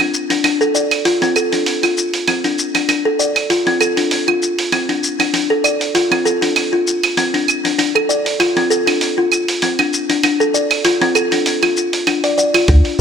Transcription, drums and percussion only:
0.00 open hi-hat, claves
0.14 shaker
0.30 open hi-hat, shaker
0.44 open hi-hat, claves, shaker
0.61 shaker
0.75 shaker
0.91 open hi-hat, claves, shaker
1.05 open hi-hat, shaker
1.22 open hi-hat, shaker
1.36 claves, shaker
1.53 open hi-hat, shaker
1.66 open hi-hat, shaker
1.83 open hi-hat, claves, shaker
1.98 shaker
2.14 open hi-hat, shaker
2.28 open hi-hat, claves, shaker
2.44 open hi-hat, shaker
2.59 shaker
2.75 open hi-hat, claves, shaker
2.89 open hi-hat, claves, shaker
3.20 shaker
3.36 open hi-hat, claves, shaker
3.50 open hi-hat, shaker
3.67 open hi-hat
3.81 claves, shaker
3.97 open hi-hat, shaker
4.11 open hi-hat, shaker
4.28 claves
4.43 shaker
4.59 open hi-hat, shaker
4.72 open hi-hat, claves, shaker
4.89 open hi-hat
5.04 shaker
5.20 open hi-hat, claves, shaker
5.34 open hi-hat, shaker
5.64 claves, shaker
5.81 open hi-hat, shaker
5.95 open hi-hat, shaker
6.12 open hi-hat, claves
6.26 shaker
6.42 open hi-hat, shaker
6.56 open hi-hat, claves, shaker
6.87 shaker
7.03 open hi-hat, claves, shaker
7.17 open hi-hat, shaker
7.34 open hi-hat
7.48 claves, shaker
7.65 open hi-hat, shaker
7.79 open hi-hat, shaker
7.96 claves
8.10 shaker
8.26 open hi-hat, shaker
8.40 open hi-hat, claves, shaker
8.57 open hi-hat
8.71 shaker
8.87 open hi-hat, claves, shaker
9.01 open hi-hat, shaker
9.32 claves, shaker
9.48 open hi-hat, shaker
9.62 open hi-hat, shaker
9.79 open hi-hat, claves
9.93 shaker
10.10 open hi-hat, shaker
10.23 open hi-hat, claves, shaker
10.41 shaker
10.55 shaker
10.71 open hi-hat, claves, shaker
10.85 open hi-hat, shaker
11.01 open hi-hat
11.15 claves, shaker
11.32 open hi-hat, shaker
11.46 open hi-hat, shaker
11.63 open hi-hat, claves
11.77 shaker
11.93 open hi-hat, shaker
12.07 open hi-hat, claves, shaker
12.24 open hi-hat, shaker
12.38 shaker
12.54 open hi-hat, claves, shaker
12.68 kick, open hi-hat, shaker
12.85 open hi-hat

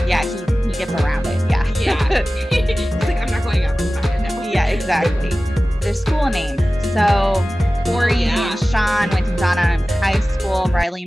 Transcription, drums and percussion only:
0.12 high conga, shaker
0.23 open hi-hat, shaker
0.37 shaker
0.48 kick, mid tom, high conga, shaker
0.63 shaker
0.73 open hi-hat, high conga, shaker
0.88 low conga, shaker
0.99 kick, cross-stick, clap, high conga, shaker
1.13 low conga, shaker
1.24 mid tom, open hi-hat, high conga, shaker
1.39 shaker
1.50 kick, low conga, shaker
1.65 shaker
1.75 mid tom, open hi-hat, shaker
1.90 shaker
2.01 kick, cross-stick, clap, shaker
2.15 shaker
2.26 open hi-hat, shaker
2.41 shaker
2.51 kick, mid tom, high conga, shaker
2.66 shaker
2.76 open hi-hat, high conga, shaker
2.91 high conga, low conga, shaker
3.02 kick, cross-stick, clap, high conga, shaker
3.17 shaker
3.28 mid tom, open hi-hat, high conga, shaker
3.42 shaker
3.53 kick, mid tom, low conga, shaker
3.68 shaker
3.79 open hi-hat, low conga, shaker
3.94 shaker
4.04 kick, cross-stick, clap, shaker
4.18 high conga, shaker
4.29 open hi-hat, shaker
4.44 shaker
4.55 kick, mid tom, high conga, shaker
4.70 shaker
4.80 open hi-hat, high conga, shaker
4.94 low conga, shaker
5.05 kick, cross-stick, clap, high conga, shaker
5.20 low conga, shaker
5.31 mid tom, open hi-hat, high conga, shaker
5.46 shaker
5.57 kick, low conga, shaker
5.71 shaker
5.82 mid tom, open hi-hat, shaker
5.97 shaker
6.07 kick, cross-stick, clap, shaker
6.22 shaker
6.33 open hi-hat, shaker
6.48 shaker
6.58 kick, mid tom, high conga, shaker
6.73 shaker
6.83 open hi-hat, high conga, shaker
6.98 high conga, low conga, shaker
7.09 kick, cross-stick, clap, shaker
7.24 shaker
7.34 mid tom, open hi-hat, high conga, shaker
7.49 shaker
7.60 kick, mid tom, low conga, shaker
7.75 shaker
7.85 open hi-hat, low conga, shaker
8.00 shaker
8.11 kick, cross-stick, clap, shaker
8.25 high conga, shaker
8.36 open hi-hat, shaker
8.51 shaker
8.62 kick, mid tom, high conga, shaker
8.76 shaker
8.86 open hi-hat, high conga, shaker
9.01 low conga, shaker
9.12 kick, cross-stick, clap, high conga, shaker
9.27 low conga, shaker
9.38 mid tom, open hi-hat, high conga, shaker
9.53 shaker
9.63 kick, low conga, shaker
9.78 shaker
9.89 mid tom, open hi-hat, shaker
10.04 shaker
10.14 kick, cross-stick, clap, shaker
10.29 shaker
10.40 open hi-hat, shaker
10.55 shaker
10.65 kick, mid tom, high conga, shaker
10.80 shaker

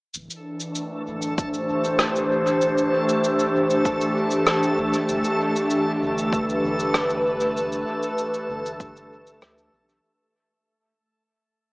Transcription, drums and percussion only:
0.14 cabasa
0.30 cabasa
0.60 cabasa
0.75 cabasa
1.22 cabasa
1.38 kick, cabasa
1.54 cabasa
1.84 cabasa
1.99 cross-stick, cabasa
2.16 cabasa
2.47 cabasa
2.61 cabasa
2.78 cabasa
3.09 cabasa
3.24 cabasa
3.39 cabasa
3.70 cabasa
3.85 kick, cabasa
4.01 cabasa
4.31 cabasa
4.47 cross-stick, cabasa
4.63 cabasa
4.93 cabasa
5.09 cabasa
5.24 cabasa
5.56 cabasa
5.70 cabasa
6.18 cabasa
6.33 kick, cabasa
6.49 cabasa
6.79 cabasa
6.94 cross-stick, cabasa
7.10 cabasa
7.41 cabasa
7.57 cabasa
7.72 cabasa
8.03 cabasa
8.18 cabasa
8.34 cabasa
8.66 cabasa
8.80 kick, cabasa
8.97 cabasa
9.27 cabasa
9.42 cross-stick, cabasa
9.58 cabasa
9.89 cabasa

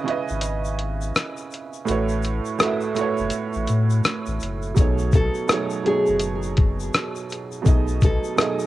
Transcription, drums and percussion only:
0.08 closed hi-hat
0.29 shaker
0.41 closed hi-hat, shaker
0.65 shaker
0.79 closed hi-hat
1.01 shaker
1.16 cross-stick, closed hi-hat, shaker
1.37 shaker
1.51 closed hi-hat, shaker
1.73 shaker
1.87 closed hi-hat, shaker
2.09 shaker
2.22 closed hi-hat, shaker
2.45 shaker
2.60 cross-stick, closed hi-hat, shaker
2.81 shaker
2.96 closed hi-hat, shaker
3.17 shaker
3.30 closed hi-hat, shaker
3.53 shaker
3.67 closed hi-hat, shaker
3.90 shaker
4.04 cross-stick, closed hi-hat, shaker
4.26 shaker
4.40 closed hi-hat, shaker
4.62 shaker
4.76 kick, closed hi-hat, shaker
4.98 shaker
5.12 kick, closed hi-hat, shaker
5.35 shaker
5.49 cross-stick, closed hi-hat, shaker
5.70 shaker
5.86 closed hi-hat
6.06 shaker
6.19 closed hi-hat, shaker
6.43 shaker
6.57 kick, closed hi-hat
6.80 shaker
6.94 cross-stick, closed hi-hat, shaker
7.16 shaker
7.30 closed hi-hat, shaker
7.52 shaker
7.66 kick, closed hi-hat, shaker
7.88 shaker
8.01 kick, closed hi-hat, shaker
8.24 shaker
8.38 cross-stick, closed hi-hat, shaker
8.59 shaker

